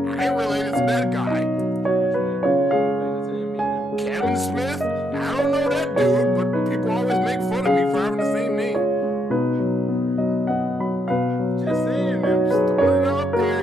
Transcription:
Already playing: F#2 C#3 A#3 A#4 C#5
0.19 C#4 F#5
0.48 C#3
0.73 B2 C#5 F5
1.03 F#3
1.27 D#4 D#5
1.58 F#3
1.85 F#4 C#5
2.14 F#3 B4
2.43 C#3 F4 C#5
2.71 G#3 G#4 F5
3.01 C#4
3.32 G#3
3.59 C#4 G#5
3.92 G#3
4.20 F#2 A#4 F#5
4.53 C#3
4.81 A#3 D#5
5.13 C#3
5.39 C#4 C#5
5.66 B4
5.70 C#3
5.96 B2 G#4 C#5
6.26 F#3
6.53 D#4 B4
6.84 F#3
7.10 F#4 F#5
7.39 F#3
7.66 C#3 G#4 F5
7.93 G#3
8.19 C#4 D#5
8.49 G#3
8.75 F4 C#5
9.02 G#3
9.30 B2 D#4 B4
9.60 F#3
9.88 B3
10.18 F#3 D#5
10.47 B3 D#5 F#5
10.80 F#3 B5
11.08 B2 B4 F5
11.40 F#3
11.67 D#4 B4 D#5
11.97 F#3
12.23 D#4 F#4 C#5
12.50 F#3 G#4 B4
12.78 F#2 A#4 C#5
13.09 C#3
13.33 A#3 F#4 A#4

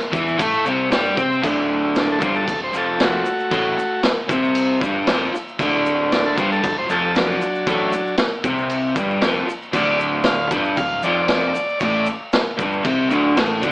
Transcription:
0.01 shaker
0.12 E2 E3 E4, kick, shaker
0.28 shaker
0.38 A2 A3 A4, kick, crash, shaker
0.53 shaker
0.65 C2 C3 C4, shaker
0.91 G2 G3 G4, snare, crash, shaker
1.05 shaker
1.17 C3 C4 C5, kick, shaker
1.32 shaker
1.42 D1 D2 D3, kick, crash, shaker
1.96 D4, snare, crash, shaker
2.12 A4
2.20 G1 G2 G3 C5, kick, shaker
2.35 A4, shaker
2.47 D1 D2, kick, crash, shaker
2.64 C5
2.73 F1 F2 F3, shaker
2.78 A4
3.00 A3, snare, crash, shaker
3.04 F#4
3.25 muted overdriven electric guitar stroke, muted fingered electric bass stroke, shaker
3.40 shaker
3.51 A1 A2 A3, kick, crash, shaker
3.79 shaker
4.03 snare, crash, shaker
4.29 C2 C3 C4, kick, shaker
4.44 shaker
4.55 crash, shaker
4.81 G1 G2 G3, kick, shaker
5.07 F1 F2 F3, snare, crash, shaker
5.33 muted fingered electric bass stroke, muted overdriven electric guitar stroke, shaker
5.48 shaker
5.59 D1 D2 D3, kick, crash, shaker
5.86 shaker
6.12 D4, snare, crash, shaker
6.26 A4
6.37 G1 G2 G3 C5, kick, shaker
6.52 A4, shaker
6.63 D1 D2, kick, crash, shaker
6.78 C5
6.89 F1 F2 F3 A4, shaker
7.15 F#3 D4, snare, crash, shaker
7.41 muted overdriven electric guitar stroke, muted fingered electric bass stroke, shaker
7.55 shaker
7.67 A1 A2 A3, kick, crash, shaker
7.93 shaker
8.06 shaker
8.17 snare, crash, shaker
8.44 C2 C3 C4, kick, shaker
8.58 shaker
8.70 crash, shaker
8.96 G1 G2 G3, kick, shaker
9.10 shaker
9.21 F1 F2 F3, snare, crash, shaker
9.47 muted fingered electric bass stroke, muted overdriven electric guitar stroke, shaker
9.62 shaker
9.72 D1 D2 D3 D5, kick, crash, shaker
10.00 shaker
10.24 F5, snare, crash, shaker
10.50 G1 G2 G3, kick, shaker
10.64 shaker
10.76 D1 D2 F5, kick, crash, shaker
11.03 F1 F2 F3 D5, shaker
11.28 snare, crash, shaker
11.55 muted overdriven electric guitar stroke, muted fingered electric bass stroke, shaker
11.69 shaker
11.80 A1 A2 A3 C#5, kick, crash, shaker
11.84 D5
12.06 shaker
12.32 snare, crash, shaker
12.58 G1 G2 G3, kick, shaker
12.72 shaker
12.84 C2 C3 C4, kick, crash, shaker
13.10 D1 D2 D3, shaker
13.36 A1 A2 A3, snare, crash, shaker
13.62 D2 D3 D4, kick, shaker

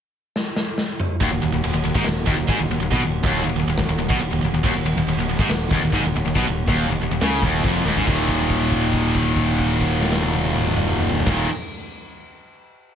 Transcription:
0.36 snare
0.56 snare
0.78 snare
1.00 mid tom
1.21 D#1 D#2 D#3 F#3 A#3 F#4, kick, china
1.32 D#1 D#2
1.43 D#1 D#2
1.53 D#1 D#2
1.64 D#1 D#2, china
1.74 D#1 D#2
1.85 D#1 D#2
1.95 G#1 G#2, kick
2.04 D#1 D#2, snare, china
2.27 D#1 D#2, kick
2.38 D#1 D#2
2.48 G#1 G#2, kick, china
2.59 D#1 D#2
2.70 D#1 D#2
2.80 D#1 D#2
2.91 B1 B2, kick, china
3.02 D#1 D#2
3.23 D#1 D#2, kick
3.27 D#2
3.35 china
3.44 D#1 D#2
3.49 D#2
3.55 D#1 D#2
3.67 D#1 D#2
3.77 D#1 D#2, kick, snare, china
3.88 D#1 D#2
3.98 D#1 D#2
4.10 B1 B2, kick
4.21 D#1 D#2, china
4.31 D#1 D#2
4.42 D#1 D#2
4.53 D#1 D#2
4.64 D#1 D#2, kick, china, crash
4.75 D#1 D#2
4.85 D#1 D#2
4.97 D#1 D#2
5.07 D#1 D#2, china
5.17 D#1 D#2
5.28 D#1 D#2
5.36 G#1 G#2, kick
5.41 G#2
5.49 D#1 D#2, snare, china
5.68 D#1 D#2, kick
5.73 D#2
5.82 D#1 D#2
5.90 G#1 G#2, kick, china
5.94 G#2
6.04 D#1 D#2
6.15 D#1 D#2
6.25 D#1 D#2
6.35 B1 B2, kick, china
6.47 D#1 D#2
6.68 D#1 D#2, kick
6.79 china
6.88 D#1 D#2
6.92 D#2
7.00 D#1 D#2
7.11 D#1 D#2
7.21 C#2 C#3, snare, china
7.42 D#1 D#2, kick
7.64 F1 F2, kick, china
7.85 D#1 D#2, snare
7.96 G#1 G#2, floor tom
8.05 D#1 D#2 D#3 F#3 A#3 F#4, kick, crash
8.11 A#2 D#3
8.29 kick, crash
8.38 crash
8.50 kick, crash
8.61 crash
8.72 kick, crash
8.82 crash
8.93 kick, crash
9.03 crash
9.15 kick, crash
9.25 crash
9.36 kick, crash
9.48 crash
9.58 kick, crash
9.70 crash
9.81 kick, crash
9.91 crash
10.02 snare
10.12 snare
10.23 high tom
10.34 high tom
10.45 high tom
10.56 mid tom
10.66 mid tom
10.77 mid tom
10.88 mid tom
10.99 mid tom
11.09 floor tom
11.20 floor tom
11.25 D#1 D#2 A#2 D#3 F#3 A#3 F#4, kick, snare, crash
11.30 D#3

